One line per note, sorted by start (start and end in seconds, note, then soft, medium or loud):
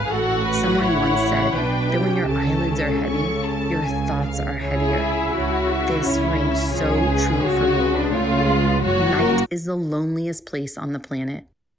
0.00 0.10 B4 medium
0.00 0.11 F5 soft
0.05 0.11 G#4 soft
0.10 1.51 A1 soft
0.10 1.51 A2 soft
0.10 0.81 F#4 medium
0.10 0.45 A4 soft
0.10 0.46 F#5 soft
0.45 0.81 B4 soft
0.45 1.53 F#5 soft
0.81 1.54 E4 medium
0.81 1.54 C#5 soft
1.54 2.28 B1 soft
1.54 2.28 B2 soft
1.54 1.91 D4 soft
1.54 1.91 B4 soft
1.54 2.30 G5 soft
1.90 2.00 E4 soft
1.90 2.30 G4 soft
2.00 2.10 D4 soft
2.09 2.19 C#4 soft
2.19 2.29 D4 soft
2.28 3.82 C#2 soft
2.28 3.81 C#3 soft
2.28 3.81 C#4 soft
2.28 4.23 A4 soft
2.28 2.97 A5 soft
3.06 3.43 C#6 soft
3.45 3.85 A5 soft
3.84 4.40 C#2 soft
3.84 4.39 C#3 soft
3.84 4.23 G#5 soft
4.23 4.60 F5 soft
4.60 5.26 C#2 soft
4.60 5.25 C#3 soft
4.60 6.01 E4 soft
4.60 5.30 G#4 soft
4.60 4.94 C#5 soft
4.97 5.34 E5 soft
5.33 5.97 C#2 soft
5.33 5.96 C#3 soft
5.33 6.05 F#4 soft
5.33 5.70 C#5 soft
5.71 6.06 E5 soft
6.04 6.67 C#2 soft
6.04 6.66 C#3 soft
6.04 6.74 C#4 soft
6.04 6.75 E4 medium
6.04 6.38 C#5 soft
6.41 6.75 E5 soft
6.73 7.36 C#2 soft
6.73 7.35 C#3 soft
6.73 7.08 F3 soft
6.73 7.42 G#4 medium
6.73 7.06 C#5 soft
7.08 8.11 G#3 soft
7.08 7.43 B4 soft
7.43 8.05 C#2 soft
7.43 8.05 C#3 soft
7.43 7.96 F#4 medium
7.43 7.78 C#5 soft
7.78 8.13 B4 soft
7.96 8.13 D4 medium
8.12 8.74 C#2 soft
8.12 8.74 C#3 soft
8.12 8.48 A3 medium
8.12 8.82 F4 medium
8.12 8.45 C#5 soft
8.47 8.83 G#3 soft
8.47 8.82 B4 soft
8.81 9.46 F#1 medium
8.81 9.45 F#2 medium
8.81 9.17 F#3 soft
8.81 9.46 F#4 medium
8.81 9.16 C#5 soft
9.19 9.46 A#3 soft
9.19 9.46 A#4 soft